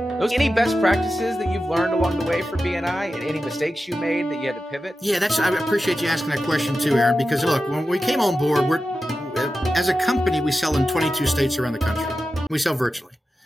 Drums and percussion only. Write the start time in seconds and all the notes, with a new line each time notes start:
0.10 tombak tek
0.38 tombak dum
0.50 tombak ka
0.91 tombak dum
1.18 tombak tek
1.33 tombak ka
1.46 tombak dum
1.74 tombak ka
2.00 tombak dum
2.28 tombak tek
2.55 tombak dum
2.70 tombak ka
9.62 tombak dum
9.90 tombak tek
10.04 tombak ka
10.17 tombak dum
10.45 tombak ka
10.71 tombak dum
11.00 tombak tek
11.26 tombak dum
11.40 tombak ka
11.54 tombak ka
11.81 tombak dum
11.95 tombak ka
12.08 tombak tek
12.22 tombak ka
12.34 tombak dum